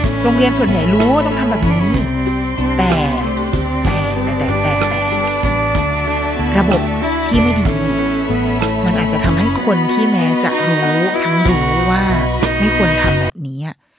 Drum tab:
CC |------|------|------|------|
HH |xxxxxx|xxxxxx|xxxxxx|xxxxxx|
SD |---r--|---r--|---r--|---r--|
BD |o----o|o----o|o----o|o----o|

CC |------|------|x-----|
HH |xxxxxx|------|-xxxxx|
SD |---r--|------|---o--|
BD |o----o|------|o----o|